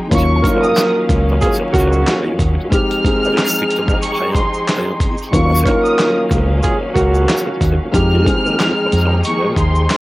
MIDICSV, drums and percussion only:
0, 0, Header, 1, 2, 480
1, 0, Start_track
1, 0, Tempo, 652174
1, 85, Time_signature, 4, 2, 24, 8
1, 7334, End_track
2, 0, Start_track
2, 0, Title_t, "Drums"
2, 83, Note_on_c, 9, 36, 119
2, 88, Note_on_c, 9, 42, 109
2, 88, Note_on_c, 9, 82, 74
2, 157, Note_off_c, 9, 36, 0
2, 161, Note_off_c, 9, 42, 0
2, 161, Note_off_c, 9, 82, 0
2, 323, Note_on_c, 9, 36, 93
2, 329, Note_on_c, 9, 82, 46
2, 332, Note_on_c, 9, 42, 76
2, 396, Note_off_c, 9, 36, 0
2, 403, Note_off_c, 9, 82, 0
2, 406, Note_off_c, 9, 42, 0
2, 469, Note_on_c, 9, 82, 53
2, 543, Note_off_c, 9, 82, 0
2, 567, Note_on_c, 9, 39, 101
2, 569, Note_on_c, 9, 42, 79
2, 572, Note_on_c, 9, 82, 71
2, 573, Note_on_c, 9, 38, 122
2, 640, Note_off_c, 9, 39, 0
2, 642, Note_off_c, 9, 42, 0
2, 646, Note_off_c, 9, 38, 0
2, 646, Note_off_c, 9, 82, 0
2, 803, Note_on_c, 9, 36, 103
2, 807, Note_on_c, 9, 42, 74
2, 808, Note_on_c, 9, 82, 52
2, 877, Note_off_c, 9, 36, 0
2, 881, Note_off_c, 9, 42, 0
2, 882, Note_off_c, 9, 82, 0
2, 1040, Note_on_c, 9, 82, 73
2, 1047, Note_on_c, 9, 36, 92
2, 1047, Note_on_c, 9, 42, 101
2, 1113, Note_off_c, 9, 82, 0
2, 1121, Note_off_c, 9, 36, 0
2, 1121, Note_off_c, 9, 42, 0
2, 1279, Note_on_c, 9, 36, 90
2, 1285, Note_on_c, 9, 42, 65
2, 1288, Note_on_c, 9, 82, 50
2, 1352, Note_off_c, 9, 36, 0
2, 1359, Note_off_c, 9, 42, 0
2, 1361, Note_off_c, 9, 82, 0
2, 1418, Note_on_c, 9, 82, 51
2, 1492, Note_off_c, 9, 82, 0
2, 1524, Note_on_c, 9, 39, 89
2, 1525, Note_on_c, 9, 82, 74
2, 1528, Note_on_c, 9, 42, 81
2, 1530, Note_on_c, 9, 38, 111
2, 1598, Note_off_c, 9, 39, 0
2, 1598, Note_off_c, 9, 82, 0
2, 1602, Note_off_c, 9, 42, 0
2, 1604, Note_off_c, 9, 38, 0
2, 1760, Note_on_c, 9, 36, 93
2, 1764, Note_on_c, 9, 82, 54
2, 1768, Note_on_c, 9, 42, 82
2, 1834, Note_off_c, 9, 36, 0
2, 1837, Note_off_c, 9, 82, 0
2, 1842, Note_off_c, 9, 42, 0
2, 2003, Note_on_c, 9, 36, 121
2, 2007, Note_on_c, 9, 42, 106
2, 2007, Note_on_c, 9, 82, 75
2, 2076, Note_off_c, 9, 36, 0
2, 2080, Note_off_c, 9, 42, 0
2, 2081, Note_off_c, 9, 82, 0
2, 2142, Note_on_c, 9, 42, 60
2, 2216, Note_off_c, 9, 42, 0
2, 2242, Note_on_c, 9, 36, 95
2, 2248, Note_on_c, 9, 82, 50
2, 2251, Note_on_c, 9, 42, 80
2, 2316, Note_off_c, 9, 36, 0
2, 2322, Note_off_c, 9, 82, 0
2, 2324, Note_off_c, 9, 42, 0
2, 2389, Note_on_c, 9, 82, 53
2, 2463, Note_off_c, 9, 82, 0
2, 2485, Note_on_c, 9, 39, 100
2, 2488, Note_on_c, 9, 42, 81
2, 2491, Note_on_c, 9, 38, 120
2, 2492, Note_on_c, 9, 82, 69
2, 2559, Note_off_c, 9, 39, 0
2, 2561, Note_off_c, 9, 42, 0
2, 2565, Note_off_c, 9, 38, 0
2, 2566, Note_off_c, 9, 82, 0
2, 2727, Note_on_c, 9, 42, 70
2, 2729, Note_on_c, 9, 82, 52
2, 2800, Note_off_c, 9, 42, 0
2, 2802, Note_off_c, 9, 82, 0
2, 2856, Note_on_c, 9, 36, 101
2, 2863, Note_on_c, 9, 82, 46
2, 2930, Note_off_c, 9, 36, 0
2, 2937, Note_off_c, 9, 82, 0
2, 2961, Note_on_c, 9, 82, 75
2, 2966, Note_on_c, 9, 42, 106
2, 3034, Note_off_c, 9, 82, 0
2, 3040, Note_off_c, 9, 42, 0
2, 3199, Note_on_c, 9, 36, 87
2, 3206, Note_on_c, 9, 42, 65
2, 3209, Note_on_c, 9, 82, 50
2, 3272, Note_off_c, 9, 36, 0
2, 3279, Note_off_c, 9, 42, 0
2, 3282, Note_off_c, 9, 82, 0
2, 3339, Note_on_c, 9, 82, 49
2, 3413, Note_off_c, 9, 82, 0
2, 3444, Note_on_c, 9, 39, 91
2, 3446, Note_on_c, 9, 82, 75
2, 3448, Note_on_c, 9, 42, 84
2, 3450, Note_on_c, 9, 38, 111
2, 3518, Note_off_c, 9, 39, 0
2, 3520, Note_off_c, 9, 82, 0
2, 3522, Note_off_c, 9, 42, 0
2, 3524, Note_off_c, 9, 38, 0
2, 3680, Note_on_c, 9, 36, 98
2, 3683, Note_on_c, 9, 82, 56
2, 3689, Note_on_c, 9, 42, 82
2, 3754, Note_off_c, 9, 36, 0
2, 3757, Note_off_c, 9, 82, 0
2, 3762, Note_off_c, 9, 42, 0
2, 3808, Note_on_c, 9, 82, 53
2, 3882, Note_off_c, 9, 82, 0
2, 3923, Note_on_c, 9, 36, 118
2, 3927, Note_on_c, 9, 42, 107
2, 3928, Note_on_c, 9, 82, 73
2, 3996, Note_off_c, 9, 36, 0
2, 4001, Note_off_c, 9, 42, 0
2, 4002, Note_off_c, 9, 82, 0
2, 4162, Note_on_c, 9, 36, 96
2, 4168, Note_on_c, 9, 82, 50
2, 4171, Note_on_c, 9, 42, 78
2, 4236, Note_off_c, 9, 36, 0
2, 4242, Note_off_c, 9, 82, 0
2, 4245, Note_off_c, 9, 42, 0
2, 4309, Note_on_c, 9, 82, 55
2, 4383, Note_off_c, 9, 82, 0
2, 4406, Note_on_c, 9, 39, 100
2, 4408, Note_on_c, 9, 42, 76
2, 4411, Note_on_c, 9, 82, 69
2, 4412, Note_on_c, 9, 38, 124
2, 4480, Note_off_c, 9, 39, 0
2, 4482, Note_off_c, 9, 42, 0
2, 4484, Note_off_c, 9, 82, 0
2, 4486, Note_off_c, 9, 38, 0
2, 4643, Note_on_c, 9, 36, 105
2, 4647, Note_on_c, 9, 42, 71
2, 4648, Note_on_c, 9, 82, 52
2, 4717, Note_off_c, 9, 36, 0
2, 4720, Note_off_c, 9, 42, 0
2, 4721, Note_off_c, 9, 82, 0
2, 4879, Note_on_c, 9, 82, 73
2, 4887, Note_on_c, 9, 42, 99
2, 4888, Note_on_c, 9, 36, 91
2, 4952, Note_off_c, 9, 82, 0
2, 4961, Note_off_c, 9, 36, 0
2, 4961, Note_off_c, 9, 42, 0
2, 5119, Note_on_c, 9, 36, 83
2, 5125, Note_on_c, 9, 42, 66
2, 5128, Note_on_c, 9, 82, 51
2, 5192, Note_off_c, 9, 36, 0
2, 5199, Note_off_c, 9, 42, 0
2, 5201, Note_off_c, 9, 82, 0
2, 5258, Note_on_c, 9, 82, 48
2, 5332, Note_off_c, 9, 82, 0
2, 5364, Note_on_c, 9, 39, 90
2, 5364, Note_on_c, 9, 82, 75
2, 5368, Note_on_c, 9, 42, 84
2, 5370, Note_on_c, 9, 38, 113
2, 5438, Note_off_c, 9, 39, 0
2, 5438, Note_off_c, 9, 82, 0
2, 5442, Note_off_c, 9, 42, 0
2, 5444, Note_off_c, 9, 38, 0
2, 5601, Note_on_c, 9, 36, 94
2, 5603, Note_on_c, 9, 82, 55
2, 5608, Note_on_c, 9, 42, 83
2, 5674, Note_off_c, 9, 36, 0
2, 5676, Note_off_c, 9, 82, 0
2, 5682, Note_off_c, 9, 42, 0
2, 5843, Note_on_c, 9, 36, 119
2, 5847, Note_on_c, 9, 42, 108
2, 5847, Note_on_c, 9, 82, 75
2, 5917, Note_off_c, 9, 36, 0
2, 5921, Note_off_c, 9, 42, 0
2, 5921, Note_off_c, 9, 82, 0
2, 6083, Note_on_c, 9, 36, 93
2, 6088, Note_on_c, 9, 82, 48
2, 6092, Note_on_c, 9, 42, 78
2, 6156, Note_off_c, 9, 36, 0
2, 6161, Note_off_c, 9, 82, 0
2, 6165, Note_off_c, 9, 42, 0
2, 6228, Note_on_c, 9, 82, 52
2, 6301, Note_off_c, 9, 82, 0
2, 6326, Note_on_c, 9, 39, 101
2, 6328, Note_on_c, 9, 42, 79
2, 6331, Note_on_c, 9, 82, 74
2, 6332, Note_on_c, 9, 38, 122
2, 6400, Note_off_c, 9, 39, 0
2, 6402, Note_off_c, 9, 42, 0
2, 6404, Note_off_c, 9, 82, 0
2, 6406, Note_off_c, 9, 38, 0
2, 6568, Note_on_c, 9, 42, 71
2, 6568, Note_on_c, 9, 82, 52
2, 6641, Note_off_c, 9, 42, 0
2, 6641, Note_off_c, 9, 82, 0
2, 6799, Note_on_c, 9, 82, 73
2, 6808, Note_on_c, 9, 42, 102
2, 6873, Note_off_c, 9, 82, 0
2, 6881, Note_off_c, 9, 42, 0
2, 7040, Note_on_c, 9, 36, 88
2, 7047, Note_on_c, 9, 42, 65
2, 7048, Note_on_c, 9, 82, 49
2, 7113, Note_off_c, 9, 36, 0
2, 7120, Note_off_c, 9, 42, 0
2, 7122, Note_off_c, 9, 82, 0
2, 7179, Note_on_c, 9, 82, 49
2, 7252, Note_off_c, 9, 82, 0
2, 7285, Note_on_c, 9, 39, 92
2, 7285, Note_on_c, 9, 82, 71
2, 7290, Note_on_c, 9, 42, 85
2, 7291, Note_on_c, 9, 38, 114
2, 7334, Note_off_c, 9, 38, 0
2, 7334, Note_off_c, 9, 39, 0
2, 7334, Note_off_c, 9, 42, 0
2, 7334, Note_off_c, 9, 82, 0
2, 7334, End_track
0, 0, End_of_file